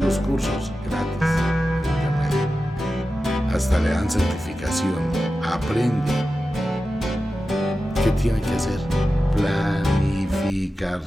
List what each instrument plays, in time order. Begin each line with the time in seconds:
Already playing: upright bass G1, steel-string acoustic guitar D3 F3 B3 D4 G4
0.01 bass clarinet G3
0.21 bass clarinet G#3
0.31 bass clarinet A3
0.41 upright bass A1, steel-string acoustic guitar D3 F3 B3 D4 G4
0.88 upright bass G1, steel-string acoustic guitar D3 F3 B3 D4 G4, bass clarinet B3
1.21 bass clarinet E3
1.36 upright bass B1, steel-string acoustic guitar D3 F3 B3 D4 G4
1.83 upright bass C2, steel-string acoustic guitar C3 G3 B3 E4 G4, bass clarinet D3
2.30 upright bass A1, steel-string acoustic guitar C3 G3 B3 E4 G4
2.77 upright bass B1, steel-string acoustic guitar C3 G3 B3 E4 G4, bass clarinet F#3
3.10 bass clarinet A3
3.24 upright bass C2, steel-string acoustic guitar C3 G3 B3 E4 G4
3.58 bass clarinet G3
3.70 upright bass D2, steel-string acoustic guitar D3 A3 C4 F#4 A4
3.75 bass clarinet A3
4.04 bass clarinet B3
4.18 upright bass E2, steel-string acoustic guitar D3 A3 C4 F#4 A4
4.65 upright bass F#2, steel-string acoustic guitar D3 A3 C4 F#4 A4, bass clarinet C4
4.96 bass clarinet E3
5.11 upright bass E2, steel-string acoustic guitar D3 A3 C4 F#4 A4
5.59 upright bass D2, steel-string acoustic guitar D3 A3 C4 F#4
5.63 bass clarinet D3, steel-string acoustic guitar A4
6.08 upright bass E2, steel-string acoustic guitar D3 A3 C4 F#4 A4
6.53 upright bass B1, steel-string acoustic guitar D3 A3 C4 F#4 A4, bass clarinet F#3
6.85 bass clarinet A3
7.01 upright bass A1, steel-string acoustic guitar D3 A3 C4 F#4 A4
7.33 bass clarinet F#3
7.48 upright bass G1, steel-string acoustic guitar D3 F#3 B3 D4 G4, bass clarinet G3
7.79 bass clarinet A3
7.96 upright bass F#1, steel-string acoustic guitar D3 F#3 B3 D4 G4
8.42 upright bass E1, steel-string acoustic guitar D3 F#3 B3 D4 G4
8.47 bass clarinet B3
8.76 bass clarinet E3
8.90 upright bass F#1, steel-string acoustic guitar D3 F#3 B3 D4 G4
9.36 upright bass A1, steel-string acoustic guitar C#3 E3 G3 A3 C#4 E4 G4 A4, bass clarinet E3
9.83 upright bass C#2, steel-string acoustic guitar C#3 E3 G3 A3 C#4 E4 G4 A4
10.13 muted upright bass stroke
10.30 upright bass E2, steel-string acoustic guitar C#3 E3 G3 E4 A4, bass clarinet G3
10.34 steel-string acoustic guitar A3 C#4 G4